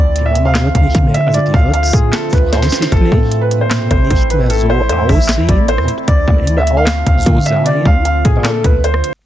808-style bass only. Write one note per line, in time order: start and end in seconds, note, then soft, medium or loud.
0.00 0.72 D2 loud
0.75 0.94 D2 loud
0.95 1.52 D3 loud
1.54 1.92 D2 loud
1.93 2.12 A2 loud
2.33 2.71 D2 loud
2.92 3.11 A1 loud
3.12 3.88 A2 loud
3.91 4.10 A1 loud
4.11 4.91 A1 loud
4.89 5.08 E2 loud
5.09 5.40 A1 loud
5.39 5.48 E2 loud
5.49 5.80 A1 loud
5.78 5.88 E2 loud
6.08 6.27 D2 loud
6.28 7.03 D2 loud
7.07 7.25 D2 loud
7.26 7.83 D3 loud
7.85 8.23 D2 loud
8.25 8.44 A2 loud
8.64 9.02 D2 loud